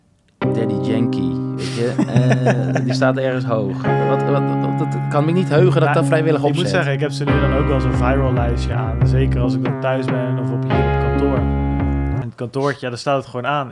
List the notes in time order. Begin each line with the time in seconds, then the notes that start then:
0.42 C3 G3 C4 D#4
0.46 G4
0.87 C4
2.15 C3
2.58 C4
3.84 C#3 G#3 C#4 F4
3.89 G#4
4.30 C#4
5.58 C#3
6.01 C#4
7.27 C2 C3 G3 C4 D#4
7.32 G4
7.72 C4
7.94 C2
8.26 C3
8.37 C2
8.69 C3
8.85 C2
9.01 C2 C3
9.44 C4
9.65 C3
10.08 C3
10.70 C#2 C#3 G#3 C#4 F4
10.75 G#4
11.15 C#4
11.37 C#2
11.69 C2
11.80 C#2
12.12 C#3